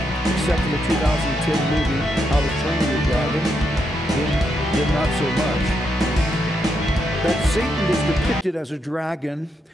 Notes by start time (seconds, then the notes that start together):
0.10 B1 B2 D#3 F#3 B3 D#4
0.25 B1 B2 D#3 F#3 B3 D#4, snare, crash
0.41 B1 B2 D#3 F#3 B3 D#4
0.50 kick
0.58 B1 B2 D#3 F#3 B3 D#4, kick, crash
0.73 B1 B2 D#3 F#3 B3 D#4
0.89 B1 B2 D#3 F#3 B3 D#4 G#5, snare, crash
1.05 A1 A2 E3 A3 C#4 E4, kick, crash
1.21 A1 A2 E3 A3 C#4 E4 A5, crash
1.37 A1 A2 E3 A3 C#4 E4 G#5
1.52 A1 A2 E3 A3 C#4 E4 F#5, snare, crash
1.68 F#1 A2 E3 A3 C#4 E4 E5
1.77 kick
1.85 A1 A2 E3 A3 C#4 E4 F#5, kick, crash
2.00 F#1 A2 E3 A3 C#4 E4 E5
2.16 C#2 A2 E3 A3 C#4 E4 C#5, snare, crash
2.32 D2 D3 A3 D4 F#4 B4, kick, crash
2.48 D2 D3 A3 D4 F#4 C#5, crash
2.64 D2 D3 A3 D4 F#4 D5
2.80 D2 D3 A3 D4 F#4, snare, crash
2.96 D2 D3 A3 D4 F#4
3.05 kick
3.12 D2 D3 A3 D4 F#4, kick, crash
3.29 D2 D3 A3 D4 F#4
3.45 D2 D3 A3 D4 F#4, snare, crash
3.61 D2 D3 A3 D4 F#4, kick
3.77 E1 E2 B2 E3 G#3 B3 E4, kick, crash
3.93 E1 E2 B2 E3 G#3 B3 E4
4.08 E1 E2 B2 E3 G#3 B3 E4, snare, crash
4.25 C#2 E2 B2 E3 G#3 B3 E4 E5
4.33 kick
4.41 E1 E2 B2 E3 G#3 B3 E4 B4, kick, crash
4.57 C#2 E2 B2 E3 G#3 B3 E4 G4
4.72 C#2 E2 B2 E3 G#3 B3 E4 E5, snare, crash
4.89 A#1 E2 B2 E3 G#3 B3 E4 B4, kick
5.04 B1 B2 D#3 F#3 B3 D#4 G4, kick, crash
5.20 B1 B2 D#3 F#3 B3 D#4 B4
5.36 B1 B2 D#3 F#3 B3 D#4, snare, crash
5.51 B1 B2 D#3 F#3 B3 D#4
5.61 kick
5.67 B1 B2 D#3 F#3 B3 D#4, kick, crash
5.84 B1 B2 D#3 F#3 B3 D#4
5.99 B1 B2 D#3 F#3 B3 D#4, snare, crash
6.15 A1 A2 E3 A3 C#4 E4, kick, crash
6.31 A1 A2 E3 A3 C#4 E4, crash
6.47 A1 A2 E3 A3 C#4 E4
6.64 A1 A2 E3 A3 C#4 E4, snare, crash
6.80 F#1 A2 E3 A3 C#4 E4 E5
6.88 kick
6.96 A1 A2 E3 A3 C#4 E4 B4, kick, crash
7.12 F#1 A2 E3 A3 C#4 E4 G4
7.28 F#1 A2 E3 A3 C#4 E4 E5, snare, crash
7.44 D2 D3 F#3 A3 D4 B4, kick
7.60 D2 D3 F#3 A3 D4 A4, crash
7.76 D2 D3 F#3 A3 D4 D5
7.93 D2 D3 F#3 A3 D4, snare, crash
8.09 C#2 D3 F#3 A3 D4
8.17 kick
8.24 B1 B2 F#3 B3 D#4 D#5 G5, kick, crash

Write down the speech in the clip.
except for the 2010 movie, How to Train Your Dragon, then, then not so much. That Satan is depicted as a dragon